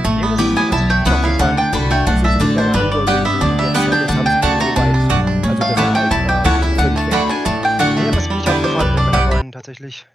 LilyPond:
<<
  \new Staff \with { instrumentName = "Mandolin" } { \time 4/4 \key d \mixolydian \tempo 4 = 178 r4. aes''8 a''8 g''8 fis''8 f''8 | fis''8 g''8 b''8 g''8 fis''8 e''8 d''8 c''8 | b'8 d''8 fis''8 e''8 d''8 e''8 fis''8 g''8 | fis''8 g''8 a''8 bes''8 a''4. r8 |
r8 f''8 fis''8 g''8 a''8 g''8 fis''8 e''8 | fis''8 a''8 b''8 aes''8 a''8 g''8 fis''8 e''8 | d''4. c''8 b'8 d''8 fis''8 b''8 | }
  \new Staff \with { instrumentName = "Mandolin" } { \time 4/4 \key d \mixolydian r1 | r1 | r4 <b g' d'' g''>16 r4. r16 <b g' d'' g''>16 r8. | r4 <a fis' d'' fis''>16 r4. r16 <a fis' d'' fis''>16 r8. |
r4 <a e' cis'' a''>16 r4. r16 <a e' cis'' a''>16 r8. | r4 <a fis' d'' fis''>16 r4. r16 <a fis' d'' fis''>16 r8. | r4 <b e' d'' g''>16 r4. r16 <b e' d'' g''>16 r8. | }
  \new Staff \with { instrumentName = "Five-string banjo" } { \time 4/4 \key d \mixolydian a8 b8 g'8 b8 e'8 a8 b8 e'8 | d'8 d'8 d'8 a8 d'8 d'8 d'8 d'8 | g4 g'8 b8 d'8 g8 b8 d'8 | d'8 d'8 d'8 a8 d'8 d'8 d'8 d'8 |
cis'8 a8 g'8 a8 e'8 g'8 cis'8 e'8 | d8 a8 d'8 d'8 a8 d'8 d'8 a8 | d8 g8 d'8 g'8 g8 d'8 g'8 g8 | }
  \new Staff \with { instrumentName = "Steel-string acoustic guitar" } { \time 4/4 \key d \mixolydian << { r4 <e b cis' e'>8 <cis' e'>8 r4 <e b cis' e'>8 <cis' e'>8 | r4 <d a d' fis'>8 <d' fis'>8 r4 <d a d' fis'>8 <d' fis'>8 | r4 <g b d' g'>8 <d' g'>8 r4 <g b d' g'>8 <d' g'>8 | r4 <d a d' fis'>8 <d' fis'>8 r2 |
r4 <e a cis' e'>8 <cis' e'>8 r4 <e a cis' e'>8 <cis' e'>8 | r4 <d a d' fis'>8 <d' fis'>8 r4 <d a d' fis'>4 | r4 <d g b e'>4 r2 | } \\ { a,2 e,2 | d2 a,2 | g,2 d2 | d2 c4 g,4 |
a,2 e,2 | d2 a,2 | e,2 fis,4 g,4 | } >> }
  \new Staff \with { instrumentName = "Upright bass" } { \clef bass \time 4/4 \key d \mixolydian a,,2 b,,4 cis,4 | d,4 c,4 b,,4 a,,4 | g,,2 d,2 | d,4 d,4 c,4 b,,4 |
a,,2 b,,4 cis,4 | d,2 a,,2 | e,2 c,4 b,,4 | }
>>